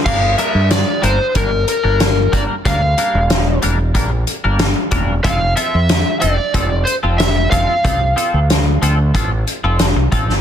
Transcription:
<<
  \new Staff \with { instrumentName = "Lead electric guitar" } { \time 4/4 \key g \dorian \tempo 4 = 92 f''8 e''8 d''8 c''8 bes'8 bes'4 d''8 | f''4. r2 r8 | f''8 e''4 d''4 c''8 e''8 f''8~ | f''4. r2 r8 | }
  \new Staff \with { instrumentName = "Clean electric guitar" } { \time 4/4 \key g \dorian <g bes d' bes'>16 r16 <g bes d' bes'>16 r8. <g bes d' bes'>16 r16 <g bes d' bes'>16 r8 <g bes d' bes'>16 r8 <g bes d' bes'>16 r16 | <g bes d' bes'>16 r16 <g bes d' bes'>16 r8. <g bes d' bes'>16 r16 <g bes d' bes'>16 r8 <g bes d' bes'>16 r8 <g bes d' bes'>16 r16 | <f c' f' a'>16 r16 <f c' f' a'>16 r8. <f c' f' a'>16 r16 <f c' f' a'>16 r8 <f c' f' a'>16 r8 <f c' f' a'>16 r16 | <f c' f' a'>16 r16 <f c' f' a'>16 r8. <f c' f' a'>16 r16 <f c' f' a'>16 r8 <f c' f' a'>16 r8 <f c' f' a'>16 r16 | }
  \new Staff \with { instrumentName = "Fingered electric bass" } { \clef bass \time 4/4 \key g \dorian g,,8 r16 g,8 r16 g,,16 r16 g,,8 r16 g,,8. g,,16 r16 | d,8 r16 e,,8. e,,8 bes,,8 r16 g,,8 r16 e,,8 | f,,8 r16 f,8 r16 f,,16 r16 f,,8 r16 f,,8. f,,16 r16 | c,8 r16 d,8. d,8 a,,8 r16 f,,8 c,16 a,,16 g,,16 | }
  \new DrumStaff \with { instrumentName = "Drums" } \drummode { \time 4/4 <cymc bd>8 hh8 <hh sn>8 hh8 <hh bd>8 hh8 <hh sn>8 <hh bd>8 | <hh bd>8 hh8 <hh sn>8 hh8 <hh bd>8 hh8 <hh sn>8 <hh bd>8 | <hh bd>8 hh8 <hh sn>8 hh8 <hh bd>8 hh8 <hh sn>8 <hh bd>8 | <hh bd>8 hh8 <hh sn>8 hh8 <hh bd>8 hh8 <hh sn>8 <hh bd>16 sn16 | }
>>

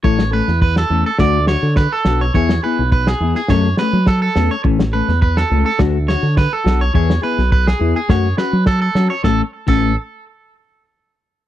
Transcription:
<<
  \new Staff \with { instrumentName = "Clean electric guitar" } { \time 4/4 \key a \major \tempo 4 = 104 cis''8 b'8 b'16 a'8 a'16 d''8 cis''8 b'16 a'8 cis''16 | cis''8 b'8 b'16 gis'8 gis'16 cis''8 b'8 a'16 a'8 cis''16 | r8 b'8 b'16 a'8 a'16 r8 cis''8 b'16 a'8 cis''16 | cis''8 b'8 b'16 gis'8 gis'16 cis''8 b'8 a'16 a'8 cis''16 |
a'16 r8 a'8 r2 r8. | }
  \new Staff \with { instrumentName = "Clean electric guitar" } { \time 4/4 \key a \major <e a cis' a'>16 r16 <a cis' a'>16 r8. <a cis' a'>16 r16 <a fis'>16 r16 <d' fis'>16 r8. <d' fis'>16 r16 | <e b e' gis'>16 r16 <b e' gis'>16 r8. <b e'>16 r16 <fis a cis' a'>16 r16 <a cis'>16 r8. <a cis' a'>16 r16 | <e a cis'>16 r16 <a cis' a'>16 r8. <a cis' a'>16 r16 <a d' fis'>16 r16 <d' fis'>16 r8. <d' fis'>16 r16 | <e b e' gis'>16 r16 <b e' gis'>16 r8. <b e' gis'>16 r16 <a fis'>16 r16 <cis' fis'>16 r8. <cis' fis'>16 r16 |
<a cis'>16 r8 <a cis'>8 r2 r8. | }
  \new Staff \with { instrumentName = "Fingered electric bass" } { \clef bass \time 4/4 \key a \major a,,8. e,8. e,16 r16 d,8. d8 r16 b,,8 | e,8 r16 b,,8. e,16 r16 fis,8 r16 fis8. e,16 r16 | a,,8. e,8. cis,16 r16 d,8. d8 r16 b,,8 | e,8 r16 b,,8. e,16 r16 fis,8 r16 fis8. fis16 r16 |
a,,16 r8 a,,8 r2 r8. | }
  \new DrumStaff \with { instrumentName = "Drums" } \drummode { \time 4/4 bd16 sn8 sn16 bd16 sn8. <bd sn>8 sn8 <bd sn>8 sn8 | bd16 sn8. bd16 sn8 sn16 <bd sn>8 sn8 <bd sn>8 sn8 | bd16 sn8 sn16 bd16 sn8. <bd sn>8 sn8 <bd sn>8 sn8 | bd16 sn8 sn16 bd16 sn8. <bd sn>8 sn8 <bd sn>8 sn8 |
<bd sn>8. <cymc bd>16 r4 r4 r4 | }
>>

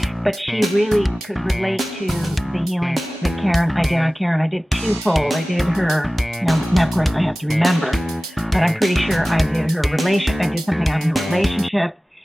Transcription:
<<
  \new Staff \with { instrumentName = "Slap bass" } { \clef bass \time 4/4 \key a \phrygian \tempo 4 = 102 bes,,8 r16 bes,16 r8 bes,,8 r16 bes,,16 bes,8 r8 g,,8 | c,8 r16 c16 r8 e,8 r16 c,16 c8 r4 | bes,,8 r16 bes,16 r8 bes,,8 r16 bes,,16 bes,8 bes,,8 bes,,8 | a,,8 r16 a,16 r8 e,8 r16 a,,16 a,8 r16 a,,16 g,,16 a,,16 |
d,8 r16 d16 r8 d,8 r16 d,16 d8 g,8 f,8 | }
  \new DrumStaff \with { instrumentName = "Drums" } \drummode { \time 4/4 <hh bd>8 hh8 <hh sn>8 hh16 bd16 hh8 <hh bd>8 <hh sn>8 <hho sn>16 sn16 | <hh bd>8 hh8 <hh sn>8 <hh bd>8 <hh bd>8 <hh bd>8 r4 | <cymc bd>8 hh16 <hh bd>16 sn8 <hh bd>16 hh16 hh8 <hh bd>16 hh16 sn16 hh16 <hh bd sn>16 hh16 | <hh bd>8 hh16 hh16 sn8 <hh bd>16 hh16 hh16 hh16 <hh bd>16 hh16 sn16 <hh bd>16 <hh sn>16 <hh sn>16 |
<hh bd>16 hh16 hh16 <hh bd>16 sn16 hh16 <hh bd>16 hh16 hh8 <hh bd>16 hh16 sn16 hh16 <hh bd>16 hh16 | }
>>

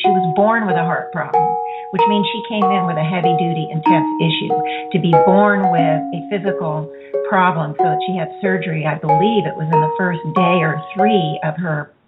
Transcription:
\new Staff \with { instrumentName = "Celesta" } { \time 3/4 \key fis \major \tempo 4 = 94 << { fis''2 gis''4 | ais''4 cis'''4. r8 | ais''2 gis''8. fis''16 | eis''2 r4 |
fis''2 gis''4 | ais''4 cis'''4. r8 | } \\ { fis'4 <ais' fis''>4 <ais' fis''>4 | ais'4 <ais' fis''>4 <ais' fis''>4 | dis'4 <ais' fis''>4 <b' dis''>4 | cis'4 <gis' cis''>4 <gis' cis''>4 |
fis'4 <ais' cis''>4 <ais' cis''>4 | ais'4 <cis'' fis''>4 <cis'' fis''>4 | } >> }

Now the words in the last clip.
She was born with a heart problem, which means she came in with a heavy duty, intense issue. To be born with a physical problem so that she had surgery, I believe it was in the first day or three of her